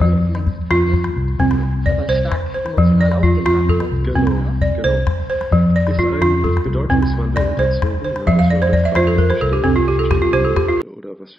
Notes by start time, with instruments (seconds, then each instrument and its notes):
Already playing: balafon C5
0.00 fingered electric bass F2, balafon F3, calabash thump
0.35 calabash click
0.47 calabash thump
0.71 fingered electric bass F2, balafon F4, calabash click
0.93 calabash thump, calabash click
1.04 calabash click
1.16 fingered electric bass C2
1.39 fingered electric bass C2, balafon C4, calabash thump
1.51 calabash click
1.63 calabash click
1.86 balafon D5, calabash thump
2.08 fingered electric bass C2, balafon C5
2.32 calabash thump, calabash click
2.54 balafon C5
2.66 calabash click
2.77 fingered electric bass F2, balafon F3, calabash thump
3.01 balafon D5
3.11 calabash click
3.23 balafon F4, calabash thump
3.46 fingered electric bass F2, balafon F4, calabash click
3.69 balafon A4, calabash thump, calabash click
3.80 calabash click
3.92 fingered electric bass C2
4.15 fingered electric bass C2, balafon C4, calabash thump
4.27 calabash click
4.38 calabash click
4.61 balafon D5, calabash thump
4.84 fingered electric bass C2, balafon C5
5.07 calabash thump, calabash click
5.30 balafon C5
5.41 calabash click
5.51 fingered electric bass F2, balafon F3, calabash thump
5.76 balafon D5
5.87 calabash click
5.98 balafon F4, calabash thump
6.20 fingered electric bass F2, balafon F4, calabash click
6.44 balafon A4, calabash thump, calabash click
6.57 calabash click
6.66 fingered electric bass C2
6.89 fingered electric bass C2, balafon C4, calabash thump
7.03 calabash click
7.14 calabash click
7.36 balafon D5, calabash thump, calabash click
7.57 fingered electric bass C2, balafon C5
7.82 calabash thump, calabash click
8.04 balafon C5
8.16 calabash click
8.26 fingered electric bass F2, balafon F3 E5, calabash thump, calabash click
8.39 balafon F5
8.50 balafon D5
8.62 balafon C5, calabash click
8.73 balafon D5, calabash thump
8.84 balafon E5, calabash click
8.95 fingered electric bass F2, balafon F4 C5, calabash click
9.07 balafon A4
9.18 balafon A#4, calabash thump
9.30 balafon C5, calabash click
9.41 fingered electric bass C2, balafon A4
9.53 balafon G4, calabash click
9.64 fingered electric bass C2, balafon C4 A4, calabash thump
9.76 balafon F4
9.88 balafon G4
9.99 balafon A4
10.11 balafon G4, calabash thump, calabash click
10.22 balafon F4
10.33 fingered electric bass C2, balafon G4 C5
10.45 balafon A4
10.56 balafon G4, calabash thump, calabash click
10.68 balafon F4